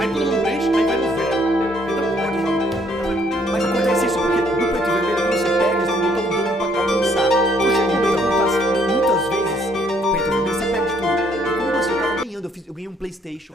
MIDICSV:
0, 0, Header, 1, 6, 480
1, 0, Start_track
1, 0, Tempo, 571429
1, 1341, Time_signature, 3, 2, 24, 8
1, 10274, End_track
2, 0, Start_track
2, 0, Title_t, "Violin"
2, 0, Program_c, 0, 40
2, 17, Note_on_c, 0, 84, 73
2, 109, Note_off_c, 0, 84, 0
2, 138, Note_on_c, 0, 86, 76
2, 229, Note_off_c, 0, 86, 0
2, 257, Note_on_c, 0, 76, 94
2, 349, Note_off_c, 0, 76, 0
2, 376, Note_on_c, 0, 79, 73
2, 468, Note_off_c, 0, 79, 0
2, 617, Note_on_c, 0, 84, 92
2, 709, Note_off_c, 0, 84, 0
2, 738, Note_on_c, 0, 79, 82
2, 829, Note_off_c, 0, 79, 0
2, 857, Note_on_c, 0, 76, 71
2, 949, Note_off_c, 0, 76, 0
2, 982, Note_on_c, 0, 84, 100
2, 1072, Note_off_c, 0, 84, 0
2, 1103, Note_on_c, 0, 79, 75
2, 1192, Note_off_c, 0, 79, 0
2, 1467, Note_on_c, 0, 84, 62
2, 1555, Note_off_c, 0, 84, 0
2, 1583, Note_on_c, 0, 86, 66
2, 1672, Note_off_c, 0, 86, 0
2, 1701, Note_on_c, 0, 76, 79
2, 1791, Note_off_c, 0, 76, 0
2, 1826, Note_on_c, 0, 79, 59
2, 1914, Note_off_c, 0, 79, 0
2, 2065, Note_on_c, 0, 84, 73
2, 2153, Note_off_c, 0, 84, 0
2, 2184, Note_on_c, 0, 79, 53
2, 2273, Note_off_c, 0, 79, 0
2, 2303, Note_on_c, 0, 76, 56
2, 2392, Note_off_c, 0, 76, 0
2, 2426, Note_on_c, 0, 84, 79
2, 2514, Note_off_c, 0, 84, 0
2, 2548, Note_on_c, 0, 79, 57
2, 2635, Note_off_c, 0, 79, 0
2, 2785, Note_on_c, 0, 84, 83
2, 2874, Note_off_c, 0, 84, 0
2, 2910, Note_on_c, 0, 86, 79
2, 2996, Note_off_c, 0, 86, 0
2, 3026, Note_on_c, 0, 89, 78
2, 3114, Note_off_c, 0, 89, 0
2, 3145, Note_on_c, 0, 77, 94
2, 3234, Note_off_c, 0, 77, 0
2, 3264, Note_on_c, 0, 81, 69
2, 3353, Note_off_c, 0, 81, 0
2, 3505, Note_on_c, 0, 86, 79
2, 3594, Note_off_c, 0, 86, 0
2, 3626, Note_on_c, 0, 81, 75
2, 3714, Note_off_c, 0, 81, 0
2, 3744, Note_on_c, 0, 77, 66
2, 3833, Note_off_c, 0, 77, 0
2, 3867, Note_on_c, 0, 86, 86
2, 3954, Note_off_c, 0, 86, 0
2, 3989, Note_on_c, 0, 81, 67
2, 4076, Note_off_c, 0, 81, 0
2, 4106, Note_on_c, 0, 86, 73
2, 4194, Note_off_c, 0, 86, 0
2, 4222, Note_on_c, 0, 84, 97
2, 4312, Note_off_c, 0, 84, 0
2, 4345, Note_on_c, 0, 86, 82
2, 4434, Note_off_c, 0, 86, 0
2, 4463, Note_on_c, 0, 89, 87
2, 4552, Note_off_c, 0, 89, 0
2, 4578, Note_on_c, 0, 77, 98
2, 4669, Note_off_c, 0, 77, 0
2, 4703, Note_on_c, 0, 81, 76
2, 4792, Note_off_c, 0, 81, 0
2, 4940, Note_on_c, 0, 86, 83
2, 5031, Note_off_c, 0, 86, 0
2, 5061, Note_on_c, 0, 81, 81
2, 5151, Note_off_c, 0, 81, 0
2, 5181, Note_on_c, 0, 77, 86
2, 5271, Note_off_c, 0, 77, 0
2, 5301, Note_on_c, 0, 86, 95
2, 5391, Note_off_c, 0, 86, 0
2, 5423, Note_on_c, 0, 81, 74
2, 5512, Note_off_c, 0, 81, 0
2, 5542, Note_on_c, 0, 86, 73
2, 5632, Note_off_c, 0, 86, 0
2, 5659, Note_on_c, 0, 84, 105
2, 5750, Note_off_c, 0, 84, 0
2, 5779, Note_on_c, 0, 86, 97
2, 5869, Note_off_c, 0, 86, 0
2, 5898, Note_on_c, 0, 91, 86
2, 5989, Note_off_c, 0, 91, 0
2, 6020, Note_on_c, 0, 79, 124
2, 6110, Note_off_c, 0, 79, 0
2, 6138, Note_on_c, 0, 82, 80
2, 6229, Note_off_c, 0, 82, 0
2, 6258, Note_on_c, 0, 91, 77
2, 6349, Note_off_c, 0, 91, 0
2, 6382, Note_on_c, 0, 86, 103
2, 6472, Note_off_c, 0, 86, 0
2, 6505, Note_on_c, 0, 82, 84
2, 6594, Note_off_c, 0, 82, 0
2, 6625, Note_on_c, 0, 79, 75
2, 6714, Note_off_c, 0, 79, 0
2, 6747, Note_on_c, 0, 86, 101
2, 6835, Note_off_c, 0, 86, 0
2, 6863, Note_on_c, 0, 82, 79
2, 6953, Note_off_c, 0, 82, 0
2, 6979, Note_on_c, 0, 86, 77
2, 7070, Note_off_c, 0, 86, 0
2, 7104, Note_on_c, 0, 84, 88
2, 7193, Note_off_c, 0, 84, 0
2, 7224, Note_on_c, 0, 86, 84
2, 7313, Note_off_c, 0, 86, 0
2, 7345, Note_on_c, 0, 91, 90
2, 7433, Note_off_c, 0, 91, 0
2, 7463, Note_on_c, 0, 79, 91
2, 7552, Note_off_c, 0, 79, 0
2, 7583, Note_on_c, 0, 82, 66
2, 7672, Note_off_c, 0, 82, 0
2, 7700, Note_on_c, 0, 91, 74
2, 7790, Note_off_c, 0, 91, 0
2, 7823, Note_on_c, 0, 86, 82
2, 7912, Note_off_c, 0, 86, 0
2, 7944, Note_on_c, 0, 82, 74
2, 8033, Note_off_c, 0, 82, 0
2, 8062, Note_on_c, 0, 79, 65
2, 8152, Note_off_c, 0, 79, 0
2, 8183, Note_on_c, 0, 86, 87
2, 8272, Note_off_c, 0, 86, 0
2, 8305, Note_on_c, 0, 82, 67
2, 8394, Note_off_c, 0, 82, 0
2, 8429, Note_on_c, 0, 86, 66
2, 8516, Note_off_c, 0, 86, 0
2, 8544, Note_on_c, 0, 82, 101
2, 8633, Note_off_c, 0, 82, 0
2, 8665, Note_on_c, 0, 84, 75
2, 8753, Note_off_c, 0, 84, 0
2, 8788, Note_on_c, 0, 86, 81
2, 8876, Note_off_c, 0, 86, 0
2, 8906, Note_on_c, 0, 77, 104
2, 8994, Note_off_c, 0, 77, 0
2, 9024, Note_on_c, 0, 81, 65
2, 9113, Note_off_c, 0, 81, 0
2, 9146, Note_on_c, 0, 86, 78
2, 9234, Note_off_c, 0, 86, 0
2, 9262, Note_on_c, 0, 84, 89
2, 9352, Note_off_c, 0, 84, 0
2, 9383, Note_on_c, 0, 81, 66
2, 9472, Note_off_c, 0, 81, 0
2, 9502, Note_on_c, 0, 77, 70
2, 9592, Note_off_c, 0, 77, 0
2, 9620, Note_on_c, 0, 84, 80
2, 9710, Note_off_c, 0, 84, 0
2, 9740, Note_on_c, 0, 81, 75
2, 9831, Note_off_c, 0, 81, 0
2, 9860, Note_on_c, 0, 84, 70
2, 9950, Note_off_c, 0, 84, 0
2, 9981, Note_on_c, 0, 82, 85
2, 10071, Note_off_c, 0, 82, 0
2, 10102, Note_on_c, 0, 84, 80
2, 10192, Note_off_c, 0, 84, 0
2, 10226, Note_on_c, 0, 86, 83
2, 10274, Note_off_c, 0, 86, 0
2, 10274, End_track
3, 0, Start_track
3, 0, Title_t, "Clean electric guitar"
3, 0, Program_c, 1, 27
3, 145, Note_on_c, 1, 67, 71
3, 299, Note_off_c, 1, 67, 0
3, 381, Note_on_c, 1, 79, 80
3, 537, Note_off_c, 1, 79, 0
3, 621, Note_on_c, 1, 76, 96
3, 742, Note_on_c, 1, 72, 74
3, 777, Note_off_c, 1, 76, 0
3, 897, Note_off_c, 1, 72, 0
3, 983, Note_on_c, 1, 67, 88
3, 1138, Note_off_c, 1, 67, 0
3, 1226, Note_on_c, 1, 79, 60
3, 1350, Note_on_c, 1, 69, 77
3, 1379, Note_off_c, 1, 79, 0
3, 1500, Note_off_c, 1, 69, 0
3, 1581, Note_on_c, 1, 67, 67
3, 1737, Note_off_c, 1, 67, 0
3, 1825, Note_on_c, 1, 79, 61
3, 1978, Note_off_c, 1, 79, 0
3, 2064, Note_on_c, 1, 76, 77
3, 2183, Note_on_c, 1, 72, 61
3, 2218, Note_off_c, 1, 76, 0
3, 2338, Note_off_c, 1, 72, 0
3, 2423, Note_on_c, 1, 67, 71
3, 2578, Note_off_c, 1, 67, 0
3, 2665, Note_on_c, 1, 79, 62
3, 2778, Note_on_c, 1, 72, 83
3, 2818, Note_off_c, 1, 79, 0
3, 2936, Note_off_c, 1, 72, 0
3, 3021, Note_on_c, 1, 69, 80
3, 3177, Note_off_c, 1, 69, 0
3, 3262, Note_on_c, 1, 84, 69
3, 3417, Note_off_c, 1, 84, 0
3, 3493, Note_on_c, 1, 81, 100
3, 3613, Note_on_c, 1, 74, 73
3, 3654, Note_off_c, 1, 81, 0
3, 3774, Note_off_c, 1, 74, 0
3, 3857, Note_on_c, 1, 69, 90
3, 4016, Note_off_c, 1, 69, 0
3, 4098, Note_on_c, 1, 84, 81
3, 4225, Note_on_c, 1, 72, 92
3, 4256, Note_off_c, 1, 84, 0
3, 4379, Note_off_c, 1, 72, 0
3, 4464, Note_on_c, 1, 69, 74
3, 4618, Note_off_c, 1, 69, 0
3, 4706, Note_on_c, 1, 84, 81
3, 4859, Note_off_c, 1, 84, 0
3, 4940, Note_on_c, 1, 81, 101
3, 5061, Note_on_c, 1, 74, 76
3, 5097, Note_off_c, 1, 81, 0
3, 5217, Note_off_c, 1, 74, 0
3, 5302, Note_on_c, 1, 69, 93
3, 5457, Note_off_c, 1, 69, 0
3, 5544, Note_on_c, 1, 84, 78
3, 5660, Note_on_c, 1, 70, 94
3, 5698, Note_off_c, 1, 84, 0
3, 5817, Note_off_c, 1, 70, 0
3, 5901, Note_on_c, 1, 67, 88
3, 6057, Note_off_c, 1, 67, 0
3, 6136, Note_on_c, 1, 82, 88
3, 6295, Note_off_c, 1, 82, 0
3, 6383, Note_on_c, 1, 79, 115
3, 6502, Note_on_c, 1, 72, 79
3, 6538, Note_off_c, 1, 79, 0
3, 6657, Note_off_c, 1, 72, 0
3, 6743, Note_on_c, 1, 67, 115
3, 6898, Note_off_c, 1, 67, 0
3, 6978, Note_on_c, 1, 82, 79
3, 7099, Note_on_c, 1, 70, 97
3, 7136, Note_off_c, 1, 82, 0
3, 7256, Note_off_c, 1, 70, 0
3, 7346, Note_on_c, 1, 67, 76
3, 7499, Note_off_c, 1, 67, 0
3, 7585, Note_on_c, 1, 82, 73
3, 7738, Note_off_c, 1, 82, 0
3, 7825, Note_on_c, 1, 79, 96
3, 7950, Note_on_c, 1, 72, 67
3, 7978, Note_off_c, 1, 79, 0
3, 8100, Note_off_c, 1, 72, 0
3, 8188, Note_on_c, 1, 67, 86
3, 8340, Note_off_c, 1, 67, 0
3, 8428, Note_on_c, 1, 82, 77
3, 8549, Note_on_c, 1, 70, 84
3, 8579, Note_off_c, 1, 82, 0
3, 8700, Note_off_c, 1, 70, 0
3, 8788, Note_on_c, 1, 69, 71
3, 8939, Note_off_c, 1, 69, 0
3, 9024, Note_on_c, 1, 81, 76
3, 9178, Note_off_c, 1, 81, 0
3, 9259, Note_on_c, 1, 77, 99
3, 9386, Note_on_c, 1, 72, 71
3, 9416, Note_off_c, 1, 77, 0
3, 9539, Note_off_c, 1, 72, 0
3, 9620, Note_on_c, 1, 69, 88
3, 9777, Note_off_c, 1, 69, 0
3, 9857, Note_on_c, 1, 81, 66
3, 9979, Note_on_c, 1, 70, 81
3, 10016, Note_off_c, 1, 81, 0
3, 10136, Note_off_c, 1, 70, 0
3, 10222, Note_on_c, 1, 69, 68
3, 10274, Note_off_c, 1, 69, 0
3, 10274, End_track
4, 0, Start_track
4, 0, Title_t, "Vibraphone"
4, 0, Program_c, 2, 11
4, 127, Note_on_c, 2, 69, 93
4, 247, Note_on_c, 2, 67, 75
4, 292, Note_off_c, 2, 69, 0
4, 412, Note_off_c, 2, 67, 0
4, 487, Note_on_c, 2, 64, 89
4, 652, Note_off_c, 2, 64, 0
4, 734, Note_on_c, 2, 67, 82
4, 895, Note_off_c, 2, 67, 0
4, 977, Note_on_c, 2, 72, 63
4, 1099, Note_on_c, 2, 64, 73
4, 1136, Note_off_c, 2, 72, 0
4, 1257, Note_off_c, 2, 64, 0
4, 1573, Note_on_c, 2, 69, 71
4, 1697, Note_on_c, 2, 67, 66
4, 1734, Note_off_c, 2, 69, 0
4, 1856, Note_off_c, 2, 67, 0
4, 1941, Note_on_c, 2, 64, 66
4, 2097, Note_off_c, 2, 64, 0
4, 2180, Note_on_c, 2, 67, 57
4, 2337, Note_off_c, 2, 67, 0
4, 2417, Note_on_c, 2, 72, 51
4, 2537, Note_on_c, 2, 64, 63
4, 2576, Note_off_c, 2, 72, 0
4, 2696, Note_off_c, 2, 64, 0
4, 2898, Note_on_c, 2, 72, 69
4, 3056, Note_off_c, 2, 72, 0
4, 3138, Note_on_c, 2, 72, 91
4, 3255, Note_on_c, 2, 69, 67
4, 3296, Note_off_c, 2, 72, 0
4, 3415, Note_off_c, 2, 69, 0
4, 3502, Note_on_c, 2, 65, 92
4, 3657, Note_off_c, 2, 65, 0
4, 3740, Note_on_c, 2, 69, 76
4, 3897, Note_off_c, 2, 69, 0
4, 3983, Note_on_c, 2, 74, 78
4, 4098, Note_on_c, 2, 65, 76
4, 4138, Note_off_c, 2, 74, 0
4, 4256, Note_off_c, 2, 65, 0
4, 4343, Note_on_c, 2, 72, 78
4, 4498, Note_off_c, 2, 72, 0
4, 4582, Note_on_c, 2, 72, 106
4, 4700, Note_on_c, 2, 69, 70
4, 4737, Note_off_c, 2, 72, 0
4, 4857, Note_off_c, 2, 69, 0
4, 4936, Note_on_c, 2, 65, 98
4, 5095, Note_off_c, 2, 65, 0
4, 5179, Note_on_c, 2, 69, 81
4, 5336, Note_off_c, 2, 69, 0
4, 5413, Note_on_c, 2, 74, 89
4, 5535, Note_on_c, 2, 65, 83
4, 5574, Note_off_c, 2, 74, 0
4, 5695, Note_off_c, 2, 65, 0
4, 5772, Note_on_c, 2, 72, 88
4, 5934, Note_off_c, 2, 72, 0
4, 6011, Note_on_c, 2, 72, 121
4, 6131, Note_on_c, 2, 70, 75
4, 6174, Note_off_c, 2, 72, 0
4, 6294, Note_off_c, 2, 70, 0
4, 6369, Note_on_c, 2, 67, 108
4, 6533, Note_off_c, 2, 67, 0
4, 6617, Note_on_c, 2, 70, 91
4, 6776, Note_off_c, 2, 70, 0
4, 6857, Note_on_c, 2, 74, 85
4, 6981, Note_on_c, 2, 67, 82
4, 7016, Note_off_c, 2, 74, 0
4, 7137, Note_off_c, 2, 67, 0
4, 7221, Note_on_c, 2, 72, 77
4, 7377, Note_off_c, 2, 72, 0
4, 7462, Note_on_c, 2, 72, 98
4, 7581, Note_on_c, 2, 70, 64
4, 7617, Note_off_c, 2, 72, 0
4, 7737, Note_off_c, 2, 70, 0
4, 7815, Note_on_c, 2, 67, 82
4, 7975, Note_off_c, 2, 67, 0
4, 8060, Note_on_c, 2, 70, 69
4, 8217, Note_off_c, 2, 70, 0
4, 8298, Note_on_c, 2, 74, 75
4, 8424, Note_on_c, 2, 67, 71
4, 8456, Note_off_c, 2, 74, 0
4, 8578, Note_off_c, 2, 67, 0
4, 8663, Note_on_c, 2, 70, 75
4, 8818, Note_off_c, 2, 70, 0
4, 8904, Note_on_c, 2, 70, 97
4, 9025, Note_on_c, 2, 69, 67
4, 9058, Note_off_c, 2, 70, 0
4, 9178, Note_off_c, 2, 69, 0
4, 9261, Note_on_c, 2, 65, 91
4, 9417, Note_off_c, 2, 65, 0
4, 9502, Note_on_c, 2, 69, 75
4, 9657, Note_off_c, 2, 69, 0
4, 9745, Note_on_c, 2, 72, 83
4, 9863, Note_on_c, 2, 65, 70
4, 9898, Note_off_c, 2, 72, 0
4, 10018, Note_off_c, 2, 65, 0
4, 10106, Note_on_c, 2, 70, 68
4, 10259, Note_off_c, 2, 70, 0
4, 10274, End_track
5, 0, Start_track
5, 0, Title_t, "Oboe"
5, 0, Program_c, 3, 68
5, 0, Note_on_c, 3, 64, 71
5, 2629, Note_off_c, 3, 64, 0
5, 2784, Note_on_c, 3, 65, 41
5, 2959, Note_off_c, 3, 65, 0
5, 3032, Note_on_c, 3, 65, 56
5, 3207, Note_off_c, 3, 65, 0
5, 3278, Note_on_c, 3, 65, 75
5, 3455, Note_off_c, 3, 65, 0
5, 3530, Note_on_c, 3, 65, 81
5, 3707, Note_off_c, 3, 65, 0
5, 3775, Note_on_c, 3, 65, 73
5, 3954, Note_off_c, 3, 65, 0
5, 4033, Note_on_c, 3, 65, 92
5, 4209, Note_off_c, 3, 65, 0
5, 4285, Note_on_c, 3, 65, 81
5, 4461, Note_off_c, 3, 65, 0
5, 4539, Note_on_c, 3, 65, 82
5, 4714, Note_off_c, 3, 65, 0
5, 4791, Note_on_c, 3, 65, 76
5, 4965, Note_off_c, 3, 65, 0
5, 5039, Note_on_c, 3, 65, 61
5, 5215, Note_off_c, 3, 65, 0
5, 5291, Note_on_c, 3, 65, 48
5, 5466, Note_off_c, 3, 65, 0
5, 5665, Note_on_c, 3, 67, 50
5, 5839, Note_off_c, 3, 67, 0
5, 5912, Note_on_c, 3, 67, 65
5, 6088, Note_off_c, 3, 67, 0
5, 6159, Note_on_c, 3, 67, 89
5, 6336, Note_off_c, 3, 67, 0
5, 6411, Note_on_c, 3, 67, 105
5, 6588, Note_off_c, 3, 67, 0
5, 6657, Note_on_c, 3, 67, 95
5, 6835, Note_off_c, 3, 67, 0
5, 6909, Note_on_c, 3, 67, 91
5, 7087, Note_off_c, 3, 67, 0
5, 7157, Note_on_c, 3, 67, 90
5, 7336, Note_off_c, 3, 67, 0
5, 7407, Note_on_c, 3, 67, 79
5, 7586, Note_off_c, 3, 67, 0
5, 7668, Note_on_c, 3, 67, 73
5, 7844, Note_off_c, 3, 67, 0
5, 7916, Note_on_c, 3, 67, 58
5, 8093, Note_off_c, 3, 67, 0
5, 8164, Note_on_c, 3, 67, 40
5, 8342, Note_off_c, 3, 67, 0
5, 8544, Note_on_c, 3, 62, 41
5, 8719, Note_off_c, 3, 62, 0
5, 8792, Note_on_c, 3, 62, 56
5, 8967, Note_off_c, 3, 62, 0
5, 9047, Note_on_c, 3, 62, 74
5, 9221, Note_off_c, 3, 62, 0
5, 9299, Note_on_c, 3, 62, 76
5, 9473, Note_off_c, 3, 62, 0
5, 9548, Note_on_c, 3, 62, 82
5, 9723, Note_off_c, 3, 62, 0
5, 9798, Note_on_c, 3, 62, 91
5, 9973, Note_off_c, 3, 62, 0
5, 10049, Note_on_c, 3, 62, 84
5, 10224, Note_off_c, 3, 62, 0
5, 10274, End_track
6, 0, Start_track
6, 0, Title_t, "Bass clarinet"
6, 0, Program_c, 4, 71
6, 0, Note_on_c, 4, 36, 81
6, 2651, Note_off_c, 4, 36, 0
6, 2783, Note_on_c, 4, 36, 77
6, 5532, Note_off_c, 4, 36, 0
6, 5665, Note_on_c, 4, 36, 86
6, 8414, Note_off_c, 4, 36, 0
6, 8547, Note_on_c, 4, 36, 77
6, 10274, Note_off_c, 4, 36, 0
6, 10274, End_track
0, 0, End_of_file